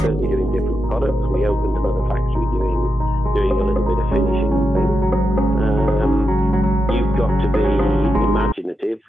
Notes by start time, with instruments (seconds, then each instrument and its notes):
Already playing: kora F#3 A#3 C#4
0.08 analog synth bass G#1, analog synth pad B2 G#3 F#4 A#4, tine electric piano B3 D#4 F#4 G#4 A#4, closed hi-hat
0.23 kora G#3
0.33 open hi-hat
0.48 kora G#3, closed hi-hat
0.58 kora G#3, closed hi-hat
0.83 kora D#4, open hi-hat
0.98 closed hi-hat
1.09 kora D#4, cross-stick, closed hi-hat
1.24 kora G#3
1.34 cross-stick, open hi-hat
1.49 kora D#4, closed hi-hat
1.59 closed hi-hat
1.74 kora G#3
1.84 cross-stick, open hi-hat
1.99 kora G#3, closed hi-hat
2.09 kora G#3, closed hi-hat
2.35 kora D#4, open hi-hat
2.50 closed hi-hat
2.60 kora D#4, closed hi-hat
2.75 kora G#3
2.85 open hi-hat
3.00 kora D#4, closed hi-hat
3.10 closed hi-hat
3.25 kora G#3
3.36 open hi-hat
3.50 kora G#3, cross-stick, closed hi-hat
3.61 kora G#3, closed hi-hat
3.76 cross-stick
3.86 kora D#4, open hi-hat
4.01 closed hi-hat
4.11 analog synth bass G#1, analog synth pad C#3 F#3, tine electric piano G#3 C#4 F#4 G#4 C#5, kora C#4, closed hi-hat
4.26 kora F#3
4.37 open hi-hat
4.51 kora C#4, closed hi-hat
4.62 closed hi-hat
4.76 kora F#3
4.87 open hi-hat
5.02 kora F#3, closed hi-hat
5.12 kora F#3, cross-stick, closed hi-hat
5.37 kora C#4, cross-stick, open hi-hat
5.52 closed hi-hat
5.62 kora C#4, closed hi-hat
5.77 kora F#3
5.88 cross-stick, open hi-hat
6.03 kora C#4, closed hi-hat
6.13 closed hi-hat
6.28 kora F#3
6.38 open hi-hat
6.53 kora F#3, closed hi-hat
6.63 kora F#3, closed hi-hat
6.89 kora C#4, cross-stick, open hi-hat
7.04 closed hi-hat
7.14 kora C#4, closed hi-hat
7.29 kora F#3
7.39 open hi-hat
7.54 kora F#3, cross-stick, closed hi-hat
7.64 kora C#4, closed hi-hat
7.79 kora F3, cross-stick
7.90 open hi-hat
8.04 kora C#4, closed hi-hat
8.14 analog synth bass G#1, analog synth pad B2 F#4 A#5, kora G#3, tine electric piano B3 D#4 F#4 G#4 A#5, closed hi-hat, shaker
8.30 shaker
8.39 kora D#4, open hi-hat, shaker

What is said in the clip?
certainly doing different products. We opened another factory doing doing a little bit of finishing and things. Um, you've got to be imaginative